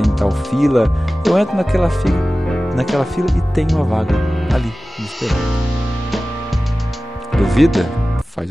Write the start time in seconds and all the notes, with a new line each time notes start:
Already playing: C3 A#3 C4 D4 D#4 A#4 D5
0.04 D2, kick, closed hi-hat
0.18 closed hi-hat
0.31 closed hi-hat
0.45 closed hi-hat
0.67 muted fingered electric bass stroke
0.85 D#2, kick
1.08 cross-stick
1.25 snare, closed hi-hat
1.49 D#5 G5
1.67 F#1 C5 D#5
1.89 A4 C5
2.05 F1 F3 C4 D#4 F#4 A4, kick, closed hi-hat
2.10 A4
2.46 F3 C4 D#4 F#4
2.51 A4
2.88 snare, closed hi-hat
3.10 muted fingered electric bass stroke
3.28 F#1, kick, closed hi-hat
3.69 F2, closed hi-hat, reverse cymbal
4.08 D#2 F3 C4 D#4 F#4, kick
4.13 C5
4.50 kick, snare
5.30 A#1 A#2 A#3 C4 D4 D5, kick, closed hi-hat, crash, downlifter
5.34 A4
6.12 snare, closed hi-hat
6.53 A1, kick, closed hi-hat
6.66 closed hi-hat
6.80 closed hi-hat
6.93 closed hi-hat
7.16 muted fingered electric bass stroke
7.32 G1 A#2 A#3 C4 D4, kick
7.37 E4
7.44 F4
7.57 cross-stick
7.74 snare, closed hi-hat
7.97 A1
8.16 B1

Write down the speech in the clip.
em tal fila, eu entro naquela fila, naquela fila e tenho uma vaga ali me esperando. Duvida? Faz